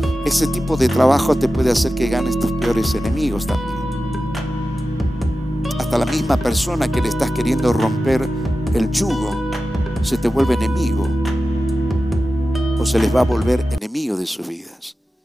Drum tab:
HH |x---x-x-x---x---|x---x-x-x---x---|x---x-x-x---x---|x---x-o-x---x---|
CP |--------x-------|--------x-------|--------x-------|--------x-------|
SD |----------------|----------------|------r---------|-----------r----|
BD |o-------------o-|o---------o-o---|o-------------o-|o---------o-o---|

HH |x---x-x-x---x---|x---x-x-x---x---|x---x-x-x---x---|x---x-o-x---x---|
CP |--------x-------|--------x-------|--------x-------|--------x-------|
SD |------r---------|------r----r----|------r---------|-----------r----|
BD |o-------------o-|o---------o-o---|o-------------o-|o---------o-o---|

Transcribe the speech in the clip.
ese tipo de trabajo te puede hacer que ganes tus peores enemigos también. Hasta la misma persona que le estás queriendo romper el yugo se te vuelve enemigo o se les va a volver enemigo de sus vidas.